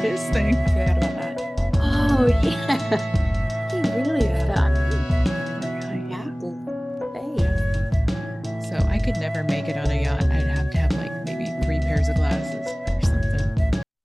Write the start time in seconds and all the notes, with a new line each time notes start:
Already playing: B2 E3 E4 G#4 C#5 E5
0.17 closed hi-hat
0.28 C#2 B2
0.33 closed hi-hat
0.52 closed hi-hat
0.67 kick, closed hi-hat
0.86 kick, closed hi-hat
1.02 C#4, snare, closed hi-hat
1.22 closed hi-hat
1.36 B4, closed hi-hat
1.57 F1, closed hi-hat
1.73 F#1 A2 A4 C#5 E5, kick, closed hi-hat
1.93 closed hi-hat
2.09 A2, closed hi-hat
2.27 A1 E5, kick, closed hi-hat
2.43 E3 C#5, snare, closed hi-hat
2.79 A2 E5, closed hi-hat
2.99 closed hi-hat
3.14 F#1 A2, kick, closed hi-hat
3.35 closed hi-hat
3.50 closed hi-hat
3.70 closed hi-hat
3.84 C#4, snare, closed hi-hat
4.05 closed hi-hat
4.20 C2 A4, closed hi-hat
4.40 closed hi-hat
4.55 C#2 B2 B4 C#5 E5, kick, closed hi-hat
4.76 closed hi-hat
4.90 B2, closed hi-hat
5.10 B1 E5, kick, closed hi-hat
5.26 E3 C#5, snare, closed hi-hat
5.46 closed hi-hat
5.61 B2 E5, closed hi-hat
5.81 closed hi-hat
5.93 B2
6.67 C#4
7.01 B4
7.38 F#1 A2 C#5, kick, closed hi-hat
7.58 closed hi-hat
7.74 A2, closed hi-hat
7.92 A1 E5, kick, closed hi-hat
8.08 E3 C#5, snare, closed hi-hat
8.43 A2 E5, closed hi-hat
8.64 closed hi-hat
8.79 F#1 A2, kick, closed hi-hat
8.99 closed hi-hat
9.15 closed hi-hat
9.35 closed hi-hat
9.49 C#4, snare, closed hi-hat
9.69 closed hi-hat
9.84 C2 A4, closed hi-hat
10.05 closed hi-hat
10.20 C#2 B2 C#5, kick, closed hi-hat
10.40 closed hi-hat
10.55 B2, closed hi-hat
10.74 B1 E5, kick, closed hi-hat
10.90 E3 C#5, snare, closed hi-hat
11.26 B2 E5, closed hi-hat
11.46 closed hi-hat
11.58 C#2 B2
11.63 closed hi-hat
11.82 closed hi-hat
11.96 kick, closed hi-hat
12.16 kick, closed hi-hat
12.31 C#4, snare, closed hi-hat
12.52 closed hi-hat
12.66 B4, closed hi-hat
12.87 F1, closed hi-hat
13.03 F#1 A2 C#5, kick, closed hi-hat
13.23 closed hi-hat
13.39 A2, closed hi-hat
13.57 A1 E5, kick, closed hi-hat
13.73 E3 C#5, snare, closed hi-hat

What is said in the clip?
his thing. I forgot about that. Oh um, yeah. He really yeah. fell. I mean, oh, poor guy. Yeah. Face. Yeah. So I could never make it on a yacht. I'd have to have like maybe three pairs of glasses or something.